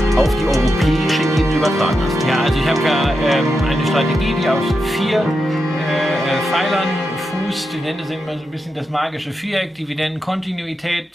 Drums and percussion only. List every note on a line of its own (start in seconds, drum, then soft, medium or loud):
0.12 closed hi-hat soft
0.26 kick loud
0.26 closed hi-hat soft
0.40 closed hi-hat soft
0.54 closed hi-hat medium
0.68 closed hi-hat soft
0.82 kick medium
0.82 closed hi-hat soft
0.95 closed hi-hat soft
1.09 closed hi-hat medium
1.23 closed hi-hat soft
1.37 kick medium
1.37 closed hi-hat soft
1.51 closed hi-hat soft
1.65 closed hi-hat medium
1.79 closed hi-hat soft
1.93 kick loud
1.93 closed hi-hat soft
2.07 closed hi-hat soft
2.21 closed hi-hat medium
2.35 closed hi-hat soft
2.48 kick loud
2.48 closed hi-hat soft
2.62 closed hi-hat soft
2.76 closed hi-hat medium
2.90 closed hi-hat soft
3.04 kick medium
3.04 closed hi-hat soft
3.18 closed hi-hat soft
3.32 closed hi-hat medium
3.45 closed hi-hat soft
3.59 kick medium
3.59 closed hi-hat soft
3.73 closed hi-hat soft
3.87 closed hi-hat medium
4.01 closed hi-hat soft
4.15 kick medium
4.15 closed hi-hat soft
4.29 closed hi-hat soft
4.42 closed hi-hat medium
4.56 closed hi-hat soft
4.70 kick medium
4.70 closed hi-hat soft
4.84 closed hi-hat soft
4.98 closed hi-hat medium
5.12 closed hi-hat soft